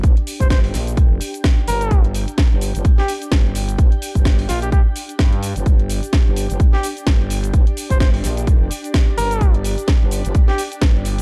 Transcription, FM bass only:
X:1
M:4/4
L:1/16
Q:"Swing 16ths" 1/4=128
K:Gm
V:1 name="FM bass" clef=bass
G,,, z2 G,,,3 B,,,2 F,,,2 z4 G,,,2 | G,,,3 z2 G,,,2 G,,, z4 G,,,4 | G,,, z2 G,,,3 B,,,2 z4 G,,3 G,,, | G,,,3 z2 G,,,2 G,,, z4 G,,,4 |
G,,, z2 G,,,3 B,,,2 F,,,2 z4 G,,,2 | G,,,3 z2 G,,,2 G,,, z4 G,,,4 |]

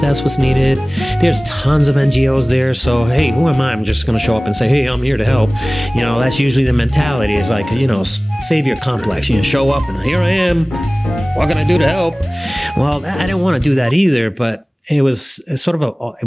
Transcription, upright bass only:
X:1
M:4/4
L:1/8
Q:"Swing" 1/4=173
K:Ebdor
V:1 name="Upright bass" clef=bass
B,,,2 F,,,2 G,,,2 A,,,2 | (3B,,, G,,, E,,, C,,2 D,,2 G,,2 | E,,2 F,,2 G,,2 =D,,2 | E,,2 D,,2 B,,,2 A,,,2 |
G,,,2 B,,,2 C,,2 D,,2 | E,,2 F,,2 G,,2 A,,2 | B,,2 E,,2 D,,2 C,,2 | B,,,2 A,,, z B,,,2 A,,,2 |
G,,,2 A,,,2 B,,,2 F,,2 | E,,2 G,,2 A,,2 B,,2 |]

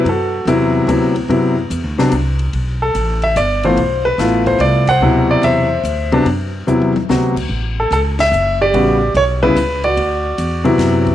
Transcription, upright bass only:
X:1
M:3/4
L:1/8
Q:"Swing" 1/4=145
K:Dmix
V:1 name="Upright bass" clef=bass
F,,2 E,,2 D,,2 | F,,2 (3E,, D,, C,, C,,2 | B,,,2 A,,,2 G,,,2 | B,,,2 A,,,2 C,,2 |
D,,2 E,,2 D,,2 | F,,2 E,,2 D,,2 | A,,,2 ^C,,2 F,,,2 | A,,,2 B,,,2 ^C,,2 |
D,,2 E,,2 F,,2 |]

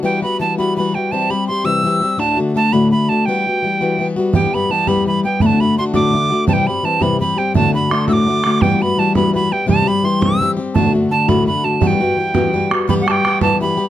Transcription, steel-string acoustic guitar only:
X:1
M:6/8
L:1/8
Q:3/8=112
K:Em
V:1 name="Steel-string acoustic guitar"
[E,G,B,F] [G,B,F] [E,G,B,F] [E,G,B,F] [E,G,B,F] [G,B,F] | [C,E,G,CG] [G,CG] [E,G,CG] [C,E,G,CG] [E,G,CG] [G,CG] | [D,,A,,D,A,DF] [D,A,DF] [D,A,DF] [D,,A,,D,A,DF] [D,A,DF] [D,A,DF] | [E,G,B,F] [G,B,F] [E,G,B,F] [E,G,B,F] [E,G,B,F] [G,B,F] |
[E,G,B,G] [G,B,G] [E,G,B,G] [E,G,B,G] [E,G,B,G] [G,B,G] | [D,,A,,D,A,DF] [D,A,DF] [D,A,DF] [D,,A,,D,A,DF] [D,A,DF] [D,A,DF] | [C,E,G,CG] [G,CG] [E,G,CG] [C,E,G,CG] [G,CG] [G,CG] | [D,,A,,D,A,DF] [D,A,DF] [D,A,DF] [D,,A,,D,A,DF] [D,A,DF] [D,A,DF] |
[E,G,B,F] [G,B,F] [E,G,B,F] [E,G,B,F] [E,G,B,F] [G,B,F] | [C,E,G,CG] [G,CG] [E,G,CG] [C,E,G,CG] [E,G,CG] [G,CG] | [D,,A,,D,A,DF] [D,A,DF] [D,A,DF] [D,,A,,D,A,DF] [D,A,DF] [D,A,DF] | [E,G,B,F] [G,B,F] [E,G,B,F] [E,G,B,F] [E,G,B,F] [G,B,F] |
[E,G,B,G] [G,B,G] [E,G,B,G] [E,G,B,G] [E,G,B,G] [G,B,G] |]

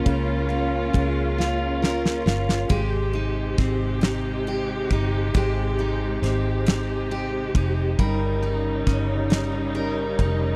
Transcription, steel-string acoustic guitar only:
X:1
M:6/8
L:1/8
Q:3/8=45
K:Ab
V:1 name="Steel-string acoustic guitar"
[D,A,FB] F A, F B F | [A,G] E C E G E | [A,G] E C E G E | [G,B] E D E B E |]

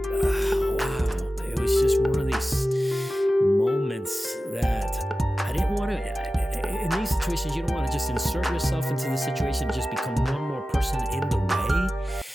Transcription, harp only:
X:1
M:4/4
L:1/8
Q:1/4=157
K:Gm
V:1 name="Harp"
G G2 A z B2 B | G A2 B z G2 F | G G2 A z B c2 | g a2 b z g2 f |
g g2 a z b2 b | g a2 b z g2 f | g g2 a z b c'2 | g a2 b z g2 f |]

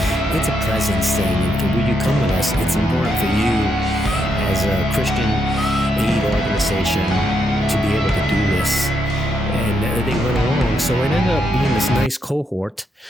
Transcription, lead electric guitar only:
X:1
M:4/4
L:1/16
Q:1/4=60
K:C#m
V:1 name="Lead electric guitar"
e8- e2 z2 f4 | e4 f2 e4- e g f2 e2- | e6 z6 g4 |]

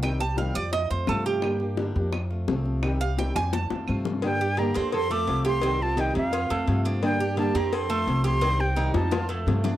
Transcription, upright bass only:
X:1
M:4/4
L:1/8
Q:1/4=172
K:Fmix
V:1 name="Upright bass" clef=bass
C,,3 F,,2 F,, G,,2- | G,,3 F,,3 C,,2- | C,,3 F,,2 F,, G,,2- | G,,3 F,,3 C,,2- |
C,,3 F,,2 F,, G,,2- | G,,3 F,,3 C,,2- | C,,3 F,,3 G,,2 |]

